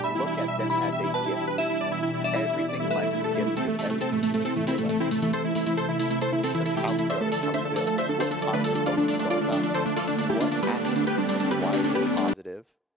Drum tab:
HH |----------------|----------------|x-oxx-oxx-oxx-ox|x-oxx-oxx-oxx-ox|
SH |----------------|----------------|----------------|----------------|

HH |x-oxx-oxx-oxx-ox|x-oxx-oxx-oxx-ox|x-oxx-oxx-oxx-ox|
SH |----------------|----------------|x-xxx-xxxxxxx-xx|